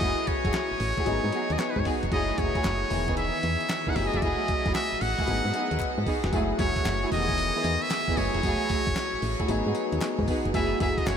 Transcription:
Already playing: F#3 A3 E4 G#4 D#5
0.01 F#1 A3 E4 F#4 G#4, kick, closed hi-hat
0.27 C#5, kick, closed hi-hat
0.44 F#1 A3 E4 F#4 G#4, kick, closed hi-hat
0.54 snare, clap, closed hi-hat
0.71 A1
0.80 A1, open hi-hat
0.97 A3 E4 F#4 G#4, kick, closed hi-hat
1.05 G#1 F#3 B3 D#4 G#4, closed hi-hat
1.24 G#2
1.32 B3 D#4 F#4 G#4, closed hi-hat
1.50 D#2 D#5, closed hi-hat
1.59 C#5, snare, clap, closed hi-hat
1.71 B4
1.76 G#2 C#5, kick
1.85 B3 D#4 F#4 G#4, kick, snare, open hi-hat
2.03 F1, closed hi-hat
2.11 F#1 F#3 A3 E4 F#4 G#4 D#5, kick, closed hi-hat
2.38 F#1 C#5, kick, closed hi-hat
2.55 A3 E4 F#4 G#4, kick, closed hi-hat
2.64 F#1, snare, clap, closed hi-hat
2.90 E1 D#3 E3 B3 G#4, open hi-hat
3.08 B3 D#4 E4 G#4, kick, closed hi-hat
3.17 E5, closed hi-hat
3.43 E2, closed hi-hat
3.61 closed hi-hat
3.69 snare, clap, closed hi-hat
3.87 B3 D#4 E4 G#4 F#5, kick
3.95 F#1 F#3 A3 E4 G4 E5, snare, open hi-hat
4.04 G#4 D#5
4.13 F1 A3 E4 F#4 G#4 E5, closed hi-hat
4.18 D5
4.22 F#1 A3 E4 F#4 G#4 D#5, kick, closed hi-hat
4.48 kick, closed hi-hat
4.66 F#1 A3 E4 F#4 G#4, kick, closed hi-hat
4.75 E5, snare, clap, closed hi-hat
4.93 A1
5.01 A1 F#5, open hi-hat
5.18 A3 E4 F#4 G#4, kick, closed hi-hat
5.27 G#1 F#3 B3 D#4 G#4, closed hi-hat
5.45 G#2
5.54 B3 D#4 F#4 G#4, closed hi-hat
5.71 D#2, closed hi-hat
5.80 kick, clap, closed hi-hat
5.98 G#2
6.06 B3 D#4 F#4 G#4, kick, open hi-hat
6.24 F1, snare, closed hi-hat
6.32 F#1 F#3 G#3 A3 E4 F#4 G#4, kick, closed hi-hat, tambourine
6.39 A3
6.59 F#1 A3 E4 F#4 G#4 C#5, kick, closed hi-hat, tambourine
6.76 kick, closed hi-hat
6.85 F#1, snare, clap, closed hi-hat, tambourine
7.03 A3 E4 F#4 G#4
7.11 E1 D#3 E3 B3 G4 D#5, open hi-hat
7.20 G#4
7.29 kick, closed hi-hat
7.38 closed hi-hat, tambourine
7.55 B3 D#4 E4 G#4
7.64 E2, closed hi-hat, tambourine
7.82 E5, closed hi-hat
7.91 snare, clap, closed hi-hat, tambourine
8.08 B3 D#4 E4 G#4, kick
8.16 F#1 F#3 A3 E4 G#4 C#5, open hi-hat, tambourine
8.34 F1 A3 E4 F#4 G#4, closed hi-hat
8.43 F#1 A3 E4 F#4 G#4, kick, closed hi-hat, tambourine
8.69 kick, closed hi-hat, tambourine
8.87 F#1, kick, closed hi-hat
8.96 snare, clap, closed hi-hat, tambourine
9.14 A1
9.22 A1, open hi-hat
9.40 A3 E4 F#4 G#4, kick, closed hi-hat
9.48 G#1 F#3 B3 D#4 G#4, closed hi-hat, tambourine
9.66 G#2 B3 D#4 F#4 G#4
9.75 closed hi-hat, tambourine
9.92 D#2, closed hi-hat
10.01 snare, clap, closed hi-hat, tambourine
10.19 G#2, kick
10.28 B3 D#4 F#4 G#4, kick, open hi-hat, tambourine
10.45 F1, closed hi-hat
10.54 F#1 F#3 A3 E4 F#4 G#4 E5, kick, closed hi-hat, tambourine
10.80 F#1 A3 E4 F#4 G#4 E5, kick, closed hi-hat, tambourine
10.98 D#5, kick, closed hi-hat
11.07 F#1 C#5, snare, clap, closed hi-hat, tambourine

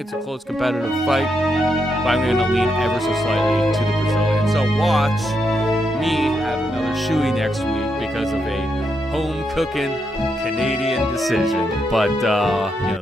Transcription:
Already playing: G#3
0.13 G#4 C#5 G#5
0.49 C#4
0.84 F#1 D#4 F#5
1.20 D#5 A5
1.56 F#5
1.92 D#5 A5
2.26 F#4 F#5
2.30 F#5
2.63 D#5 A5
2.67 D#5
3.00 G#1 E4 G#4 D#5 C6
3.36 C5 G#5
3.72 D#4 G#4 D#5 C6
4.09 C5 G#5
4.44 G#3 G#4 D#5 C6
4.83 C5 G#5
5.23 A1 E4 C#5 A5
5.61 A4 E5
5.98 F#1 D#4 F#4 D#5 A5
6.37 A4 F#5
6.74 G#1 C4 F#4 D#5 G#5
7.15 G#4 C5 F#5
7.56 C#2 C#4 E4 C#5 G#5
7.98 G#4 E5
8.40 F#4 C#5 G#5
8.83 E4 E5
9.27 G#4 C#5 G#5
9.74 F#4 E5
10.17 C#2 E4 E5 G#5
10.58 C#2 F#4 G#5
10.96 C#2 E4 C#5 G#5
11.19 D#5
11.35 C#2 C#5 G#5
11.54 A4
11.71 C#2 G#4 B4 G#5
12.08 C#2 G#5
12.43 F#1 F#2 F#4 A4 F#5
12.80 F#1 F#2 F#5

